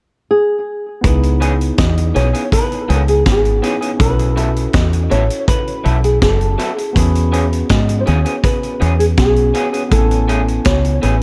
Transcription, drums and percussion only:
1.04 kick, closed hi-hat
1.23 closed hi-hat
1.42 closed hi-hat
1.61 closed hi-hat
1.78 kick, snare, closed hi-hat
1.98 closed hi-hat
2.16 closed hi-hat
2.34 closed hi-hat
2.52 kick, closed hi-hat
2.72 closed hi-hat
2.90 closed hi-hat
3.08 closed hi-hat
3.26 kick, snare, closed hi-hat
3.45 closed hi-hat
3.63 closed hi-hat
3.82 closed hi-hat
4.00 kick, closed hi-hat
4.19 closed hi-hat
4.37 closed hi-hat
4.56 closed hi-hat
4.73 kick, snare, closed hi-hat
4.93 closed hi-hat
5.11 closed hi-hat
5.30 closed hi-hat
5.48 kick, closed hi-hat
5.67 closed hi-hat
5.85 closed hi-hat
6.04 closed hi-hat
6.22 kick, snare, closed hi-hat
6.41 closed hi-hat
6.59 closed hi-hat
6.78 closed hi-hat
6.96 kick, closed hi-hat
7.15 closed hi-hat
7.33 closed hi-hat
7.53 closed hi-hat
7.69 kick, snare, closed hi-hat
7.89 closed hi-hat
8.07 closed hi-hat
8.26 closed hi-hat
8.44 kick, closed hi-hat
8.63 closed hi-hat
8.81 closed hi-hat
9.00 closed hi-hat
9.17 kick, snare, closed hi-hat
9.36 closed hi-hat
9.54 closed hi-hat
9.74 closed hi-hat
9.91 kick, closed hi-hat
10.11 closed hi-hat
10.29 closed hi-hat
10.48 closed hi-hat
10.65 kick, snare, closed hi-hat
10.85 closed hi-hat
11.03 closed hi-hat

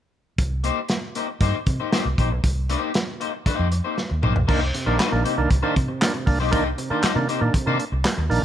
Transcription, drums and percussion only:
0.38 kick, closed hi-hat
0.64 closed hi-hat
0.88 snare, closed hi-hat
1.15 closed hi-hat
1.41 kick, closed hi-hat
1.66 kick, closed hi-hat
1.93 snare, closed hi-hat
2.18 kick, closed hi-hat
2.44 kick, closed hi-hat
2.69 closed hi-hat
2.94 snare, closed hi-hat
3.21 closed hi-hat
3.46 kick, closed hi-hat
3.72 closed hi-hat
3.98 snare
4.23 mid tom
4.36 floor tom
4.49 kick, crash
4.74 closed hi-hat
4.99 snare, clap, closed hi-hat
5.25 closed hi-hat
5.50 kick, closed hi-hat
5.76 kick, closed hi-hat
6.02 snare, clap, closed hi-hat
6.27 kick, open hi-hat
6.53 kick, closed hi-hat
6.78 closed hi-hat
7.03 snare, clap, closed hi-hat
7.29 closed hi-hat
7.54 kick, closed hi-hat
7.80 closed hi-hat
8.05 snare, clap, closed hi-hat
8.31 open hi-hat

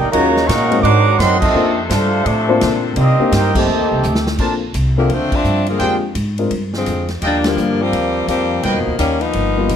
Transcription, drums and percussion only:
0.13 ride
0.37 snare
0.49 snare, hi-hat pedal, ride
0.72 ride
0.85 ride
1.20 snare, hi-hat pedal, ride
1.42 kick, crash
1.90 snare, hi-hat pedal, ride
2.26 ride
2.61 snare, hi-hat pedal, ride
2.96 ride
3.32 snare, hi-hat pedal, ride
3.55 kick, crash
4.03 hi-hat pedal
4.15 snare
4.27 snare
4.38 kick, crash
4.74 hi-hat pedal, ride
5.10 ride
5.32 kick, crash
5.44 hi-hat pedal
5.66 ride
5.79 ride
6.15 hi-hat pedal, ride
6.38 ride
6.51 ride
6.73 snare
6.86 hi-hat pedal, ride
7.08 snare, ride
7.22 ride
7.44 snare, ride
7.57 hi-hat pedal
7.93 ride
8.28 hi-hat pedal, ride
8.63 ride
8.99 hi-hat pedal, ride
9.21 ride
9.33 ride
9.69 hi-hat pedal, ride

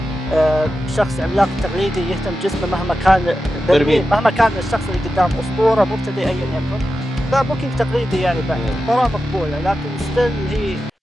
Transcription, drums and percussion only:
0.66 high tom
1.22 mid tom
1.42 snare
1.59 kick, crash
2.52 snare, crash
3.08 kick
3.45 kick, crash
4.38 snare, crash
4.94 kick
5.31 kick, crash
6.24 snare, crash
6.81 kick
7.00 snare
7.17 kick, crash
8.11 snare, crash
8.68 kick
9.05 kick, crash
9.99 snare, crash
10.55 kick
10.75 snare

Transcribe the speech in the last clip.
آه، شخص عملاق تقليدي يهتم جسمه مهما كان برميل. مهما كان الشخص اللي قدام أسطورة مبتدئ ايا يكن. ف booking تقليدي يعني بعد. إيه. مباراة مقبولة لكن still هي